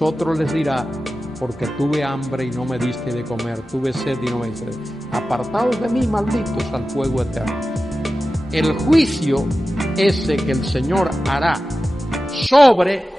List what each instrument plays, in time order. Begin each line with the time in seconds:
Already playing: ambient pad D2 B2 F3 G3, hollow-body jazz guitar D3 A3 D4 F4 G4 B4
0.06 shaker
0.19 shaker
0.35 shaker
0.45 hollow-body jazz guitar D3 A3 D4 F4, shaker
0.50 hollow-body jazz guitar G4 D5
0.64 shaker
0.77 shaker
0.93 shaker
1.06 snare, shaker
1.22 shaker
1.36 ambient pad C4, shaker
1.51 shaker
1.62 hollow-body jazz guitar D3 A#3 D4 F4, shaker
1.66 hollow-body jazz guitar A4 C5
1.80 shaker
1.93 snare, shaker
2.23 shaker
2.39 shaker
2.52 shaker
2.68 shaker
2.80 hollow-body jazz guitar D3 A#3 D4 F4 A4 D5, shaker
2.97 shaker
3.10 shaker
3.26 shaker
3.39 ambient pad C3 G3 A3, snare, shaker
3.55 shaker
3.69 shaker
3.84 shaker
3.94 hollow-body jazz guitar D3 A3 E4 F4, shaker
3.99 hollow-body jazz guitar G4 C5
4.14 shaker
4.27 snare, shaker
4.43 shaker
4.56 shaker
4.72 shaker
4.85 shaker
5.01 shaker
5.12 hollow-body jazz guitar D3 A3 E4 F4 G4 C5, shaker
5.30 shaker
5.44 shaker
5.57 hollow-body jazz guitar D3 A3 E4 F4 G4 C5, shaker
5.72 snare, shaker
5.88 shaker
6.01 fingered electric bass D2, ambient pad D3 F3 C4 E5, kick, open hi-hat, shaker
6.17 shaker
6.27 hollow-body jazz guitar A3 D4 E4, shaker
6.32 hollow-body jazz guitar F4 C5
6.46 fingered electric bass D2, open hi-hat, shaker
6.59 kick, snare, open hi-hat, shaker
6.89 shaker
7.04 fingered electric bass A1, open hi-hat, shaker
7.18 kick, open hi-hat, shaker
7.33 open hi-hat, shaker
7.44 fingered electric bass D2, hollow-body jazz guitar A3 D4 E4, shaker
7.49 hollow-body jazz guitar F4 D5
7.62 open hi-hat, shaker
7.76 kick, open hi-hat, shaker
7.91 fingered electric bass D2, open hi-hat, shaker
8.05 snare, shaker
8.21 open hi-hat, shaker
8.34 fingered electric bass D2, ambient pad G3 B3, kick, open hi-hat, shaker
8.50 shaker
8.61 hollow-body jazz guitar A3 D4 F4, shaker
8.65 hollow-body jazz guitar G4 B4
8.79 fingered electric bass D2, open hi-hat, shaker
8.93 kick, snare, open hi-hat, shaker
9.22 shaker
9.37 fingered electric bass A1, open hi-hat, shaker
9.51 kick, open hi-hat, shaker
9.67 open hi-hat, shaker
9.77 fingered electric bass D2, hollow-body jazz guitar A3 D4 F4, shaker
9.82 hollow-body jazz guitar G4 D5
9.96 open hi-hat, shaker
10.09 kick, open hi-hat, shaker
10.25 fingered electric bass D2, open hi-hat, shaker
10.38 snare, shaker
10.54 open hi-hat, shaker
10.67 fingered electric bass D2, ambient pad D3 C4 A4, kick, open hi-hat, shaker
10.83 shaker
10.94 hollow-body jazz guitar A#3 D4 F4, shaker
10.98 hollow-body jazz guitar A4 C5
11.12 fingered electric bass D2, open hi-hat, shaker
11.26 kick, snare, open hi-hat, shaker
11.55 shaker
11.70 fingered electric bass A1, open hi-hat, shaker
11.84 kick, open hi-hat, shaker
11.99 open hi-hat, shaker
12.12 fingered electric bass D2, hollow-body jazz guitar A#3 D4 F4 A4 D5, shaker
12.29 open hi-hat, shaker
12.42 kick, open hi-hat, shaker